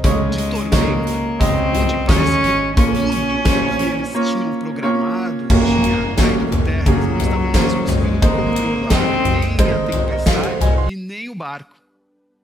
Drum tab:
CC |----------------|----------------|x---------------|----------------|
RD |----------------|----------------|--x-x-x-x-x-x-x-|x-x-x-xxx-x-xxx-|
HH |x-xxx-x-x-x-x-x-|xxx-x-x---------|----------------|----------------|
SD |----o-------o---|----o-----------|----o-------o---|----o-------o---|
FT |----------o-----|----------------|------o---o---o-|------o---o---o-|
BD |o---o---o---o---|o---o-----------|o---o---o---o---|o---o---o---o---|